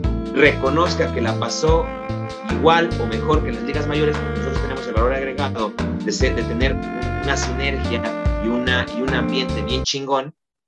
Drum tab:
HH |xxxxxxxxx-xxxxxx|xxxxxxxxx-xxxxxx|xxxxxxxxx-xxxxxx|
TB |x-xxx-xxx-xxx-xx|x-xxx-xxx-xxx-xx|x-xxx-xxx-xxx-xx|
CP |----x-------x---|----x-------x---|----x-------x---|
BD |o-------o-------|o-----o-o-----o-|o-------o-------|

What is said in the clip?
reconozca que la pasó igual o mejor que en las ligas mayores, porque nosotros tenemos el valor agregado de, de tener una sinergia y, una, y un ambiente bien chingón,